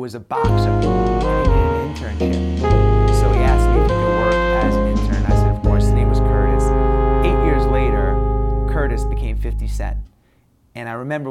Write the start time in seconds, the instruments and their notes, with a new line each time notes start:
0.36 trumpet A#4
0.44 upright bass G#1, trombone G#2, ride
0.49 trumpet F4
0.82 trombone A#2, grand piano F#3 A#3 D#4 G#4 C#5, hi-hat pedal, ride
0.86 trumpet F#4
1.06 ride
1.20 trombone D#3, trumpet C5, hi-hat pedal, ride
1.44 upright bass F#1, trombone C#3, kick, ride
1.49 trumpet A#4
1.57 upright bass D#2
1.96 hi-hat pedal, ride
2.20 grand piano F#3 C4 F4 A#4 D#5, ride
2.33 hi-hat pedal, ride
2.57 trombone C3, snare, ride
2.64 trumpet G#4
2.70 upright bass G#1, grand piano F3 A#3 D#4 G#4 C5, ride
3.07 hi-hat pedal, ride
3.33 trombone G#2, trumpet F4, ride
3.46 upright bass A1, hi-hat pedal, ride
3.73 trombone C3, grand piano F3 A#3 D#4 G#4 A#4, trumpet G#4
3.87 upright bass G#1, trombone F3, trumpet C5, ride
4.32 hi-hat pedal, ride
4.61 grand piano G#3 C#4 C5 D#5 F#5, ride
4.95 snare
5.11 snare
5.28 upright bass G#1, grand piano G#2 G#3 D#4 C5 D#5, trombone C3, trumpet G#4, kick, snare
5.63 upright bass G#1, grand piano G#2 G#3 D#4 C5 D#5, trombone C3, trumpet G#4, kick, crash